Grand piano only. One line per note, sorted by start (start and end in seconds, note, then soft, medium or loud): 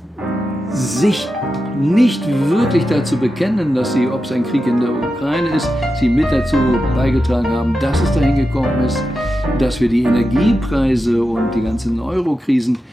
0.18 1.40 A2 medium
0.18 1.41 G3 soft
0.18 1.41 C4 soft
0.24 1.41 D#4 medium
0.68 1.40 A3 soft
0.68 1.42 D4 soft
0.96 1.05 G4 soft
1.03 1.14 A4 soft
1.12 1.24 C5 soft
1.19 1.31 D5 soft
1.26 1.36 D#5 soft
1.35 1.44 G5 soft
1.42 2.62 C3 soft
1.42 1.88 G3 soft
1.42 2.62 A#3 soft
1.42 2.62 D#4 medium
1.90 2.60 G3 soft
1.90 2.62 D4 soft
2.21 2.37 D5 soft
2.32 2.49 C5 soft
2.41 2.56 A#4 soft
2.51 2.66 G4 soft
2.58 3.80 D#2 medium
2.58 3.81 A#2 soft
2.58 3.81 F3 soft
2.58 3.82 G3 soft
2.62 3.82 C4 soft
2.62 3.83 C#4 medium
3.79 5.01 G#2 medium
3.79 4.39 F#3 soft
3.79 4.43 A#3 soft
3.85 5.04 C4 medium
4.41 5.02 F#3 soft
4.41 5.03 G#3 soft
4.41 5.04 A#3 soft
4.58 4.67 C5 soft
4.65 4.75 A#4 soft
4.72 4.85 G#4 soft
4.79 4.92 F#4 soft
4.87 4.97 D#4 soft
4.94 5.05 D4 soft
5.02 5.34 A#4 medium
5.33 5.64 C5 medium
5.51 5.61 D3 medium
5.51 5.62 F3 soft
5.51 5.62 A3 soft
5.51 5.62 A#3 medium
5.63 5.80 D5 medium
5.82 6.25 F5 loud
6.22 6.54 D#5 medium
6.53 6.70 D#3 medium
6.53 6.70 G3 soft
6.53 6.70 G#3 soft
6.53 6.71 C4 medium
6.53 6.71 C5 medium
6.74 7.29 A#4 medium
6.83 7.00 D3 soft
6.83 7.01 F3 soft
6.83 7.00 G#3 soft
6.83 7.01 C4 medium
7.44 7.72 A#4 medium
7.75 8.02 C5 medium
7.93 8.03 D3 medium
7.93 8.03 F3 medium
7.93 8.03 G3 medium
7.93 8.03 A#3 medium
8.05 8.22 D5 medium
8.23 8.65 F5 medium
8.63 9.09 D3 medium
8.63 9.10 F3 medium
8.63 9.10 G#3 medium
8.63 9.10 C4 medium
8.63 8.92 D5 medium
8.95 9.00 C5 medium
9.16 9.71 D#5 medium
9.44 9.54 D#3 medium
9.44 9.54 F3 medium
9.44 9.54 B3 medium
9.44 9.54 D4 medium
10.04 10.14 D#3 medium
10.04 10.15 G3 medium
10.04 10.14 A#3 medium
10.04 10.15 D4 medium
10.35 10.45 D#3 medium
10.35 10.45 G3 medium
10.35 10.45 A#3 medium
10.35 10.45 D4 medium
11.36 11.53 F#3 medium
11.36 11.53 A#3 medium
11.36 11.53 C4 soft
11.36 11.53 F4 medium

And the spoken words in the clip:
sich nicht wirklich dazu bekennen, dass sie, ob es ein Krieg in der Ukraine ist, sie mit dazu beigetragen haben, dass es dahin gekommen ist, dass wir die Energiepreise und die ganzen Eurokrisen,